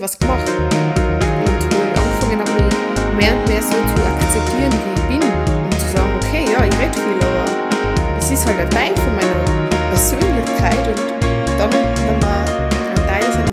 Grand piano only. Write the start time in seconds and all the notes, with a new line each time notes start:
0.22 F#3 D#4 F4 A#4
0.46 F#3 D#4 F4 C5
0.71 F#3 D#4 F4 A#4
0.96 F#3 D#4 F4 A#4
1.21 F#3 D#4 F4 G#4
1.46 F#3 D#4 F4 A#4
1.71 F#3 D#4 F4 A#4
1.96 G#3 C4 D#4 A#4
2.46 G#3 C4 D#4 A#4
2.71 G#3 C4 D#4 A#4
2.96 G#3 C4 D#4 F#4
3.21 G#3 C4 D#4 G#4
3.46 G#3 C4 D#4 A#4
3.71 G#3 C4 D#4 A#4 G#5
3.96 F#3 D#4 F4 A#4 F#5
4.21 F#3 D#4 F4 A#4
4.46 F#3 D#4 F4 A#4
4.71 F#3 D#4 F4 A#4
4.95 F#3 D#4 F4 A#4
5.20 F#3 D#4 F4 G#4
5.47 G#4 C#5
5.72 A#4 D#5
5.96 G#3 C4 D#4 A#4
6.46 G#3 C4 D#4 F#4
6.70 G#3 C4 D#4 G#4
6.95 G#3 C4 D#4 A#4
7.21 G#3 C4 D#4 A#4
7.46 G#3 C4 D#4 F#4 F#5
7.59 G#5
7.70 G#3 C4 D#4 A#4 A#5
7.96 F#3 D#4 F4 A#4
8.46 F#3 D#4 F4 A#4
8.71 F#3 D#4 F4 G#4
8.97 F#3 D#4 F4 A#4
9.22 F#3 D#4 F4 C#5
9.46 F#3 D#4 F4 A#4
9.71 F#3 D#4 F4 A#4
9.96 F#3 D#4 F4 A#4
10.21 A#3 C#4 F4 C#5
10.47 A#3 C#4 F4 C#5
10.72 A#3 C#4 F4 C#5
10.97 A#3 C#4 F4 C#5
11.22 A#3 C#4 F4 C#5
11.47 A#3 C#4 F4 C#5
11.72 A#3 C#4 F4 C#5
11.97 A#3 C#4 F4 C#5
12.21 A#3 F4 F#4 D#5
12.46 A#3 F4 F#4 D#5
12.71 A#3 F4 F#4 D#5
12.96 A#3 F4 F#4 D#5
13.21 A#3 F4 F#4 D#5
13.45 A#3 F4 F#4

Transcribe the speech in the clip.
was gemacht. Und wo ich angefangen habe, mich mehr und mehr so zu akzeptieren, wie ich bin und zu sagen, okay, ja, ich rede viel, aber das ist halt ein Teil von meiner Persönlichkeit und dann, wenn man einen Teil seiner